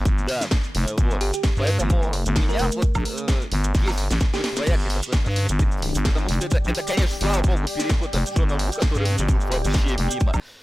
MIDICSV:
0, 0, Header, 1, 6, 480
1, 0, Start_track
1, 0, Tempo, 461538
1, 1016, Time_signature, 4, 2, 24, 8
1, 10815, End_track
2, 0, Start_track
2, 0, Title_t, "Ambient pad"
2, 0, Program_c, 0, 92
2, 4856, Note_on_c, 0, 67, 78
2, 4964, Note_on_c, 0, 74, 96
2, 5167, Note_on_c, 0, 79, 85
2, 10815, Note_off_c, 0, 67, 0
2, 10815, Note_off_c, 0, 74, 0
2, 10815, Note_off_c, 0, 79, 0
2, 10815, End_track
3, 0, Start_track
3, 0, Title_t, "Synth pluck"
3, 0, Program_c, 1, 84
3, 1256, Note_on_c, 1, 67, 92
3, 1342, Note_off_c, 1, 67, 0
3, 1389, Note_on_c, 1, 67, 78
3, 1458, Note_off_c, 1, 67, 0
3, 2590, Note_on_c, 1, 70, 93
3, 2658, Note_off_c, 1, 70, 0
3, 2696, Note_on_c, 1, 70, 75
3, 2782, Note_off_c, 1, 70, 0
3, 4510, Note_on_c, 1, 67, 90
3, 4578, Note_off_c, 1, 67, 0
3, 4616, Note_on_c, 1, 67, 77
3, 4702, Note_off_c, 1, 67, 0
3, 10815, End_track
4, 0, Start_track
4, 0, Title_t, "Analog synth pad"
4, 0, Program_c, 2, 89
4, 0, Note_on_c, 2, 50, 85
4, 0, Note_on_c, 2, 55, 75
4, 0, Note_on_c, 2, 62, 91
4, 1005, Note_off_c, 2, 62, 0
4, 1017, Note_on_c, 2, 57, 94
4, 4815, Note_off_c, 2, 50, 0
4, 4815, Note_off_c, 2, 55, 0
4, 4845, Note_off_c, 2, 57, 0
4, 4856, Note_on_c, 2, 50, 89
4, 4856, Note_on_c, 2, 55, 80
4, 4856, Note_on_c, 2, 62, 95
4, 8684, Note_off_c, 2, 62, 0
4, 8696, Note_on_c, 2, 67, 94
4, 10815, Note_off_c, 2, 50, 0
4, 10815, Note_off_c, 2, 55, 0
4, 10815, Note_off_c, 2, 67, 0
4, 10815, End_track
5, 0, Start_track
5, 0, Title_t, "FM bass"
5, 0, Program_c, 3, 39
5, 56, Note_on_c, 3, 31, 92
5, 279, Note_off_c, 3, 31, 0
5, 777, Note_on_c, 3, 29, 95
5, 889, Note_off_c, 3, 29, 0
5, 1016, Note_on_c, 3, 31, 95
5, 1369, Note_off_c, 3, 31, 0
5, 1630, Note_on_c, 3, 43, 101
5, 1848, Note_off_c, 3, 43, 0
5, 1870, Note_on_c, 3, 31, 94
5, 2329, Note_off_c, 3, 31, 0
5, 2350, Note_on_c, 3, 31, 97
5, 2679, Note_off_c, 3, 31, 0
5, 2696, Note_on_c, 3, 29, 90
5, 2809, Note_off_c, 3, 29, 0
5, 3069, Note_on_c, 3, 34, 97
5, 3159, Note_off_c, 3, 34, 0
5, 3656, Note_on_c, 3, 31, 96
5, 3879, Note_off_c, 3, 31, 0
5, 3896, Note_on_c, 3, 31, 92
5, 4249, Note_off_c, 3, 31, 0
5, 4270, Note_on_c, 3, 33, 98
5, 4360, Note_off_c, 3, 33, 0
5, 4856, Note_on_c, 3, 31, 94
5, 5208, Note_off_c, 3, 31, 0
5, 5470, Note_on_c, 3, 43, 94
5, 5689, Note_off_c, 3, 43, 0
5, 5710, Note_on_c, 3, 31, 94
5, 6169, Note_off_c, 3, 31, 0
5, 6190, Note_on_c, 3, 31, 99
5, 6520, Note_off_c, 3, 31, 0
5, 6537, Note_on_c, 3, 29, 97
5, 6649, Note_off_c, 3, 29, 0
5, 6910, Note_on_c, 3, 34, 94
5, 6999, Note_off_c, 3, 34, 0
5, 7496, Note_on_c, 3, 31, 95
5, 7719, Note_off_c, 3, 31, 0
5, 7736, Note_on_c, 3, 31, 98
5, 7959, Note_off_c, 3, 31, 0
5, 8456, Note_on_c, 3, 29, 96
5, 8569, Note_off_c, 3, 29, 0
5, 8696, Note_on_c, 3, 31, 98
5, 9049, Note_off_c, 3, 31, 0
5, 9311, Note_on_c, 3, 43, 98
5, 9529, Note_off_c, 3, 43, 0
5, 9550, Note_on_c, 3, 31, 94
5, 10009, Note_off_c, 3, 31, 0
5, 10030, Note_on_c, 3, 31, 103
5, 10359, Note_off_c, 3, 31, 0
5, 10376, Note_on_c, 3, 29, 98
5, 10489, Note_off_c, 3, 29, 0
5, 10750, Note_on_c, 3, 34, 98
5, 10815, Note_off_c, 3, 34, 0
5, 10815, End_track
6, 0, Start_track
6, 0, Title_t, "Drums"
6, 56, Note_on_c, 9, 36, 119
6, 57, Note_on_c, 9, 42, 68
6, 62, Note_on_c, 9, 70, 61
6, 160, Note_off_c, 9, 36, 0
6, 161, Note_off_c, 9, 42, 0
6, 166, Note_off_c, 9, 70, 0
6, 190, Note_on_c, 9, 70, 37
6, 294, Note_off_c, 9, 70, 0
6, 297, Note_on_c, 9, 46, 104
6, 401, Note_off_c, 9, 46, 0
6, 425, Note_on_c, 9, 38, 35
6, 431, Note_on_c, 9, 46, 56
6, 435, Note_on_c, 9, 70, 79
6, 529, Note_off_c, 9, 38, 0
6, 532, Note_on_c, 9, 38, 118
6, 535, Note_off_c, 9, 46, 0
6, 536, Note_on_c, 9, 36, 112
6, 537, Note_on_c, 9, 42, 69
6, 539, Note_off_c, 9, 70, 0
6, 540, Note_on_c, 9, 70, 67
6, 636, Note_off_c, 9, 38, 0
6, 640, Note_off_c, 9, 36, 0
6, 641, Note_off_c, 9, 42, 0
6, 644, Note_off_c, 9, 70, 0
6, 664, Note_on_c, 9, 70, 36
6, 768, Note_off_c, 9, 70, 0
6, 777, Note_on_c, 9, 46, 101
6, 881, Note_off_c, 9, 46, 0
6, 911, Note_on_c, 9, 42, 65
6, 914, Note_on_c, 9, 70, 72
6, 1015, Note_off_c, 9, 42, 0
6, 1016, Note_on_c, 9, 36, 109
6, 1017, Note_on_c, 9, 42, 69
6, 1018, Note_off_c, 9, 70, 0
6, 1022, Note_on_c, 9, 70, 62
6, 1120, Note_off_c, 9, 36, 0
6, 1121, Note_off_c, 9, 42, 0
6, 1126, Note_off_c, 9, 70, 0
6, 1151, Note_on_c, 9, 70, 41
6, 1255, Note_off_c, 9, 70, 0
6, 1257, Note_on_c, 9, 46, 104
6, 1361, Note_off_c, 9, 46, 0
6, 1389, Note_on_c, 9, 70, 76
6, 1391, Note_on_c, 9, 42, 57
6, 1492, Note_on_c, 9, 38, 119
6, 1493, Note_off_c, 9, 70, 0
6, 1495, Note_off_c, 9, 42, 0
6, 1496, Note_on_c, 9, 36, 112
6, 1497, Note_on_c, 9, 42, 67
6, 1498, Note_on_c, 9, 70, 65
6, 1596, Note_off_c, 9, 38, 0
6, 1600, Note_off_c, 9, 36, 0
6, 1601, Note_off_c, 9, 42, 0
6, 1602, Note_off_c, 9, 70, 0
6, 1628, Note_on_c, 9, 70, 39
6, 1732, Note_off_c, 9, 70, 0
6, 1736, Note_on_c, 9, 46, 107
6, 1840, Note_off_c, 9, 46, 0
6, 1866, Note_on_c, 9, 70, 81
6, 1870, Note_on_c, 9, 42, 56
6, 1970, Note_off_c, 9, 70, 0
6, 1974, Note_off_c, 9, 42, 0
6, 1974, Note_on_c, 9, 70, 62
6, 1976, Note_on_c, 9, 36, 114
6, 1976, Note_on_c, 9, 42, 67
6, 2078, Note_off_c, 9, 70, 0
6, 2080, Note_off_c, 9, 36, 0
6, 2080, Note_off_c, 9, 42, 0
6, 2105, Note_on_c, 9, 70, 36
6, 2209, Note_off_c, 9, 70, 0
6, 2216, Note_on_c, 9, 46, 103
6, 2320, Note_off_c, 9, 46, 0
6, 2350, Note_on_c, 9, 42, 54
6, 2350, Note_on_c, 9, 70, 80
6, 2451, Note_on_c, 9, 38, 122
6, 2454, Note_off_c, 9, 42, 0
6, 2454, Note_off_c, 9, 70, 0
6, 2454, Note_on_c, 9, 70, 65
6, 2456, Note_on_c, 9, 36, 116
6, 2456, Note_on_c, 9, 42, 71
6, 2555, Note_off_c, 9, 38, 0
6, 2558, Note_off_c, 9, 70, 0
6, 2560, Note_off_c, 9, 36, 0
6, 2560, Note_off_c, 9, 42, 0
6, 2594, Note_on_c, 9, 70, 38
6, 2696, Note_on_c, 9, 46, 96
6, 2698, Note_off_c, 9, 70, 0
6, 2800, Note_off_c, 9, 46, 0
6, 2826, Note_on_c, 9, 70, 73
6, 2830, Note_on_c, 9, 42, 66
6, 2930, Note_off_c, 9, 70, 0
6, 2934, Note_off_c, 9, 42, 0
6, 2934, Note_on_c, 9, 70, 68
6, 2936, Note_on_c, 9, 36, 115
6, 2937, Note_on_c, 9, 42, 72
6, 3038, Note_off_c, 9, 70, 0
6, 3040, Note_off_c, 9, 36, 0
6, 3041, Note_off_c, 9, 42, 0
6, 3063, Note_on_c, 9, 70, 41
6, 3070, Note_on_c, 9, 36, 60
6, 3070, Note_on_c, 9, 76, 91
6, 3167, Note_off_c, 9, 70, 0
6, 3174, Note_off_c, 9, 36, 0
6, 3174, Note_off_c, 9, 76, 0
6, 3176, Note_on_c, 9, 46, 109
6, 3280, Note_off_c, 9, 46, 0
6, 3301, Note_on_c, 9, 70, 77
6, 3310, Note_on_c, 9, 42, 55
6, 3405, Note_off_c, 9, 70, 0
6, 3411, Note_on_c, 9, 38, 121
6, 3414, Note_off_c, 9, 42, 0
6, 3416, Note_on_c, 9, 36, 112
6, 3417, Note_on_c, 9, 42, 69
6, 3417, Note_on_c, 9, 70, 68
6, 3515, Note_off_c, 9, 38, 0
6, 3520, Note_off_c, 9, 36, 0
6, 3521, Note_off_c, 9, 42, 0
6, 3521, Note_off_c, 9, 70, 0
6, 3552, Note_on_c, 9, 70, 37
6, 3656, Note_off_c, 9, 70, 0
6, 3656, Note_on_c, 9, 46, 110
6, 3760, Note_off_c, 9, 46, 0
6, 3786, Note_on_c, 9, 70, 82
6, 3790, Note_on_c, 9, 42, 56
6, 3890, Note_off_c, 9, 70, 0
6, 3894, Note_off_c, 9, 42, 0
6, 3896, Note_on_c, 9, 36, 124
6, 3896, Note_on_c, 9, 38, 64
6, 3896, Note_on_c, 9, 42, 74
6, 3896, Note_on_c, 9, 70, 65
6, 4000, Note_off_c, 9, 36, 0
6, 4000, Note_off_c, 9, 38, 0
6, 4000, Note_off_c, 9, 42, 0
6, 4000, Note_off_c, 9, 70, 0
6, 4030, Note_on_c, 9, 38, 57
6, 4030, Note_on_c, 9, 76, 86
6, 4036, Note_on_c, 9, 70, 40
6, 4134, Note_off_c, 9, 38, 0
6, 4134, Note_off_c, 9, 76, 0
6, 4136, Note_on_c, 9, 46, 104
6, 4140, Note_off_c, 9, 70, 0
6, 4240, Note_off_c, 9, 46, 0
6, 4270, Note_on_c, 9, 38, 67
6, 4270, Note_on_c, 9, 46, 59
6, 4274, Note_on_c, 9, 70, 73
6, 4373, Note_off_c, 9, 70, 0
6, 4373, Note_on_c, 9, 70, 67
6, 4374, Note_off_c, 9, 38, 0
6, 4374, Note_off_c, 9, 46, 0
6, 4376, Note_on_c, 9, 36, 115
6, 4376, Note_on_c, 9, 38, 86
6, 4376, Note_on_c, 9, 42, 71
6, 4477, Note_off_c, 9, 70, 0
6, 4480, Note_off_c, 9, 36, 0
6, 4480, Note_off_c, 9, 38, 0
6, 4480, Note_off_c, 9, 42, 0
6, 4509, Note_on_c, 9, 38, 77
6, 4514, Note_on_c, 9, 70, 38
6, 4613, Note_off_c, 9, 38, 0
6, 4616, Note_on_c, 9, 38, 102
6, 4616, Note_on_c, 9, 46, 104
6, 4618, Note_off_c, 9, 70, 0
6, 4720, Note_off_c, 9, 38, 0
6, 4720, Note_off_c, 9, 46, 0
6, 4749, Note_on_c, 9, 70, 70
6, 4750, Note_on_c, 9, 38, 89
6, 4750, Note_on_c, 9, 42, 68
6, 4853, Note_off_c, 9, 70, 0
6, 4854, Note_off_c, 9, 38, 0
6, 4854, Note_off_c, 9, 42, 0
6, 4854, Note_on_c, 9, 70, 67
6, 4856, Note_on_c, 9, 36, 119
6, 4856, Note_on_c, 9, 42, 72
6, 4856, Note_on_c, 9, 49, 111
6, 4958, Note_off_c, 9, 70, 0
6, 4960, Note_off_c, 9, 36, 0
6, 4960, Note_off_c, 9, 42, 0
6, 4960, Note_off_c, 9, 49, 0
6, 4989, Note_on_c, 9, 70, 36
6, 5093, Note_off_c, 9, 70, 0
6, 5096, Note_on_c, 9, 46, 109
6, 5200, Note_off_c, 9, 46, 0
6, 5229, Note_on_c, 9, 70, 86
6, 5230, Note_on_c, 9, 42, 59
6, 5330, Note_on_c, 9, 38, 127
6, 5332, Note_off_c, 9, 70, 0
6, 5332, Note_on_c, 9, 70, 64
6, 5334, Note_off_c, 9, 42, 0
6, 5336, Note_on_c, 9, 36, 116
6, 5336, Note_on_c, 9, 42, 70
6, 5434, Note_off_c, 9, 38, 0
6, 5436, Note_off_c, 9, 70, 0
6, 5440, Note_off_c, 9, 36, 0
6, 5440, Note_off_c, 9, 42, 0
6, 5468, Note_on_c, 9, 70, 42
6, 5572, Note_off_c, 9, 70, 0
6, 5576, Note_on_c, 9, 46, 116
6, 5680, Note_off_c, 9, 46, 0
6, 5708, Note_on_c, 9, 70, 92
6, 5710, Note_on_c, 9, 42, 57
6, 5812, Note_off_c, 9, 70, 0
6, 5814, Note_off_c, 9, 42, 0
6, 5816, Note_on_c, 9, 36, 122
6, 5816, Note_on_c, 9, 42, 68
6, 5821, Note_on_c, 9, 70, 69
6, 5920, Note_off_c, 9, 36, 0
6, 5920, Note_off_c, 9, 42, 0
6, 5925, Note_off_c, 9, 70, 0
6, 5943, Note_on_c, 9, 70, 35
6, 6047, Note_off_c, 9, 70, 0
6, 6057, Note_on_c, 9, 46, 111
6, 6161, Note_off_c, 9, 46, 0
6, 6189, Note_on_c, 9, 70, 79
6, 6190, Note_on_c, 9, 42, 54
6, 6291, Note_on_c, 9, 38, 124
6, 6293, Note_off_c, 9, 70, 0
6, 6294, Note_off_c, 9, 42, 0
6, 6296, Note_on_c, 9, 36, 120
6, 6297, Note_on_c, 9, 42, 70
6, 6297, Note_on_c, 9, 70, 64
6, 6395, Note_off_c, 9, 38, 0
6, 6400, Note_off_c, 9, 36, 0
6, 6401, Note_off_c, 9, 42, 0
6, 6401, Note_off_c, 9, 70, 0
6, 6426, Note_on_c, 9, 70, 41
6, 6530, Note_off_c, 9, 70, 0
6, 6537, Note_on_c, 9, 46, 106
6, 6641, Note_off_c, 9, 46, 0
6, 6668, Note_on_c, 9, 70, 82
6, 6670, Note_on_c, 9, 42, 65
6, 6767, Note_off_c, 9, 70, 0
6, 6767, Note_on_c, 9, 70, 72
6, 6774, Note_off_c, 9, 42, 0
6, 6776, Note_on_c, 9, 36, 119
6, 6777, Note_on_c, 9, 42, 69
6, 6871, Note_off_c, 9, 70, 0
6, 6880, Note_off_c, 9, 36, 0
6, 6881, Note_off_c, 9, 42, 0
6, 6911, Note_on_c, 9, 70, 41
6, 7015, Note_off_c, 9, 70, 0
6, 7017, Note_on_c, 9, 46, 115
6, 7121, Note_off_c, 9, 46, 0
6, 7150, Note_on_c, 9, 70, 80
6, 7151, Note_on_c, 9, 42, 55
6, 7252, Note_on_c, 9, 38, 123
6, 7254, Note_off_c, 9, 70, 0
6, 7255, Note_off_c, 9, 42, 0
6, 7256, Note_on_c, 9, 36, 119
6, 7257, Note_on_c, 9, 42, 67
6, 7259, Note_on_c, 9, 70, 69
6, 7356, Note_off_c, 9, 38, 0
6, 7360, Note_off_c, 9, 36, 0
6, 7361, Note_off_c, 9, 42, 0
6, 7363, Note_off_c, 9, 70, 0
6, 7388, Note_on_c, 9, 70, 42
6, 7492, Note_off_c, 9, 70, 0
6, 7497, Note_on_c, 9, 46, 117
6, 7601, Note_off_c, 9, 46, 0
6, 7626, Note_on_c, 9, 70, 86
6, 7631, Note_on_c, 9, 42, 53
6, 7730, Note_off_c, 9, 70, 0
6, 7735, Note_off_c, 9, 42, 0
6, 7736, Note_on_c, 9, 36, 125
6, 7737, Note_on_c, 9, 42, 70
6, 7737, Note_on_c, 9, 70, 68
6, 7840, Note_off_c, 9, 36, 0
6, 7841, Note_off_c, 9, 42, 0
6, 7841, Note_off_c, 9, 70, 0
6, 7865, Note_on_c, 9, 70, 38
6, 7969, Note_off_c, 9, 70, 0
6, 7976, Note_on_c, 9, 46, 116
6, 8080, Note_off_c, 9, 46, 0
6, 8105, Note_on_c, 9, 38, 37
6, 8109, Note_on_c, 9, 70, 86
6, 8110, Note_on_c, 9, 46, 65
6, 8209, Note_off_c, 9, 38, 0
6, 8211, Note_on_c, 9, 38, 127
6, 8213, Note_off_c, 9, 70, 0
6, 8214, Note_off_c, 9, 46, 0
6, 8216, Note_on_c, 9, 36, 127
6, 8216, Note_on_c, 9, 42, 72
6, 8216, Note_on_c, 9, 70, 70
6, 8315, Note_off_c, 9, 38, 0
6, 8320, Note_off_c, 9, 36, 0
6, 8320, Note_off_c, 9, 42, 0
6, 8320, Note_off_c, 9, 70, 0
6, 8349, Note_on_c, 9, 70, 42
6, 8453, Note_off_c, 9, 70, 0
6, 8456, Note_on_c, 9, 46, 109
6, 8560, Note_off_c, 9, 46, 0
6, 8590, Note_on_c, 9, 42, 65
6, 8596, Note_on_c, 9, 70, 74
6, 8694, Note_off_c, 9, 42, 0
6, 8696, Note_on_c, 9, 36, 123
6, 8696, Note_on_c, 9, 42, 65
6, 8697, Note_off_c, 9, 70, 0
6, 8697, Note_on_c, 9, 70, 70
6, 8800, Note_off_c, 9, 36, 0
6, 8800, Note_off_c, 9, 42, 0
6, 8801, Note_off_c, 9, 70, 0
6, 8828, Note_on_c, 9, 70, 42
6, 8932, Note_off_c, 9, 70, 0
6, 8937, Note_on_c, 9, 46, 110
6, 9041, Note_off_c, 9, 46, 0
6, 9070, Note_on_c, 9, 42, 53
6, 9077, Note_on_c, 9, 70, 88
6, 9171, Note_on_c, 9, 38, 121
6, 9174, Note_off_c, 9, 42, 0
6, 9176, Note_on_c, 9, 36, 123
6, 9177, Note_on_c, 9, 42, 64
6, 9180, Note_off_c, 9, 70, 0
6, 9180, Note_on_c, 9, 70, 71
6, 9275, Note_off_c, 9, 38, 0
6, 9280, Note_off_c, 9, 36, 0
6, 9281, Note_off_c, 9, 42, 0
6, 9284, Note_off_c, 9, 70, 0
6, 9307, Note_on_c, 9, 70, 45
6, 9411, Note_off_c, 9, 70, 0
6, 9416, Note_on_c, 9, 46, 116
6, 9520, Note_off_c, 9, 46, 0
6, 9550, Note_on_c, 9, 42, 51
6, 9550, Note_on_c, 9, 70, 83
6, 9654, Note_off_c, 9, 42, 0
6, 9654, Note_off_c, 9, 70, 0
6, 9656, Note_on_c, 9, 36, 127
6, 9657, Note_on_c, 9, 42, 67
6, 9661, Note_on_c, 9, 70, 69
6, 9760, Note_off_c, 9, 36, 0
6, 9761, Note_off_c, 9, 42, 0
6, 9765, Note_off_c, 9, 70, 0
6, 9780, Note_on_c, 9, 70, 38
6, 9884, Note_off_c, 9, 70, 0
6, 9897, Note_on_c, 9, 46, 112
6, 10001, Note_off_c, 9, 46, 0
6, 10031, Note_on_c, 9, 42, 51
6, 10034, Note_on_c, 9, 70, 90
6, 10126, Note_off_c, 9, 70, 0
6, 10126, Note_on_c, 9, 70, 75
6, 10131, Note_on_c, 9, 38, 126
6, 10135, Note_off_c, 9, 42, 0
6, 10136, Note_on_c, 9, 36, 127
6, 10137, Note_on_c, 9, 42, 68
6, 10230, Note_off_c, 9, 70, 0
6, 10235, Note_off_c, 9, 38, 0
6, 10240, Note_off_c, 9, 36, 0
6, 10241, Note_off_c, 9, 42, 0
6, 10275, Note_on_c, 9, 70, 41
6, 10377, Note_on_c, 9, 46, 111
6, 10379, Note_off_c, 9, 70, 0
6, 10481, Note_off_c, 9, 46, 0
6, 10511, Note_on_c, 9, 42, 62
6, 10514, Note_on_c, 9, 70, 89
6, 10609, Note_off_c, 9, 70, 0
6, 10609, Note_on_c, 9, 70, 69
6, 10615, Note_off_c, 9, 42, 0
6, 10616, Note_on_c, 9, 36, 119
6, 10617, Note_on_c, 9, 42, 65
6, 10713, Note_off_c, 9, 70, 0
6, 10720, Note_off_c, 9, 36, 0
6, 10721, Note_off_c, 9, 42, 0
6, 10750, Note_on_c, 9, 36, 66
6, 10750, Note_on_c, 9, 70, 44
6, 10750, Note_on_c, 9, 76, 81
6, 10815, Note_off_c, 9, 36, 0
6, 10815, Note_off_c, 9, 70, 0
6, 10815, Note_off_c, 9, 76, 0
6, 10815, End_track
0, 0, End_of_file